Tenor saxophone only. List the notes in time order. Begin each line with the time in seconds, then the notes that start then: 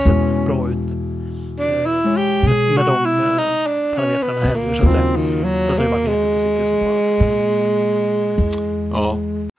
Already playing: C#4
1.59 D4
1.86 E4
2.17 G4
2.47 G#4
2.77 F#4
3.05 E4
3.38 D#4
3.67 D4
3.97 C#4
4.22 B3
4.56 A#3
4.87 C4
5.16 D#3
5.44 F#3
5.78 A#3
6.07 G#3